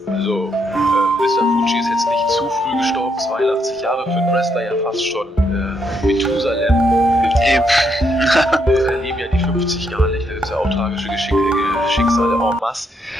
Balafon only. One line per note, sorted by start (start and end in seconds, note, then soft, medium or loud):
0.00 0.30 F4 medium
0.07 0.52 G3 medium
0.53 1.19 E5 medium
0.75 1.19 D4 medium
1.19 1.63 G4 medium
1.41 1.85 A#3 medium
1.62 2.29 F5 medium
2.07 2.51 D5 medium
2.29 2.95 A#4 medium
2.73 3.17 C4 medium
3.17 3.83 A5 medium
3.39 3.83 G4 medium
3.84 4.26 C5 medium
4.06 4.50 F3 medium
4.28 4.94 C5 medium
4.71 5.15 A4 medium
4.93 5.60 F4 medium
5.37 5.82 G3 medium
5.82 6.48 F5 medium
6.03 6.47 D4 medium
6.03 6.70 G4 medium
6.47 6.91 D5 medium
6.69 7.13 A#3 medium
6.91 7.57 A#4 medium
7.35 7.79 D5 medium
7.57 8.23 A5 medium
8.01 8.45 C4 medium
8.46 9.12 A#5 medium
8.67 9.11 G4 medium
8.67 9.33 C5 medium
9.10 9.55 G5 medium
9.33 9.77 F3 medium
9.55 10.21 F4 medium
9.98 10.43 A4 medium
10.65 11.09 G3 medium
11.09 11.75 F5 medium
11.31 11.75 D4 medium
11.31 11.97 G4 medium
11.75 12.19 D5 medium
11.98 12.41 A#3 medium
12.19 12.59 A#4 medium